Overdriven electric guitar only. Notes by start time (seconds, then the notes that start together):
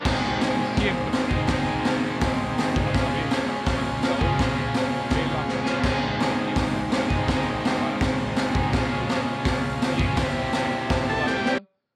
0.02 G#2 D#3 G#3
0.07 C4 D#4 G#4
1.29 G#3 C4 D#4 G#4
1.34 G#2 D#3
1.47 G#2 D#3 G#3 C4
1.52 D#4 G#4
2.75 G#3 C4 D#4 G#4
2.79 G#2 D#3
2.93 C#3 G#3 C#4
2.98 F4 G#4
4.18 C#4 F4 G#4
4.23 C#3 G#3
4.38 C#3 G#3 C#4 F4
4.44 G#4
5.64 C#4 F4 G#4
5.69 C#3 G#3
5.81 G#2 D#3 G#3 C4
5.86 D#4 G#4
7.09 G#3 C4 D#4 G#4
7.13 G#2 D#3
7.26 G#2 D#3 G#3 C4
7.31 D#4 G#4
8.52 G#3 C4 D#4 G#4
8.57 G#2 D#3
8.72 C#3 G#3 C#4 F4
8.77 G#4
9.98 C#4 F4 G#4
10.02 C#3 G#3
10.15 C3 G3 C4
10.20 E4 G4
11.43 C4 E4 G4
11.48 C3 G3